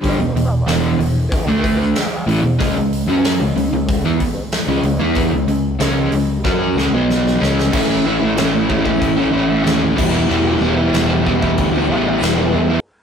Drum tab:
CC |----------------|----------------|----------------|x---x---x---x-x-|
HH |o-o-o-o-o-o-o-o-|o-o-o-o-o-o-o-o-|o-o-o-o---------|----------------|
SD |----o-------o---|----o-------o---|----o---o-o-oooo|----o-------o---|
BD |o-------o-o-----|o-------o-o-----|o-------o-------|o-----ooo-----o-|

CC |x---x---x---x---|
HH |----------------|
SD |----o-------o---|
BD |------ooo-------|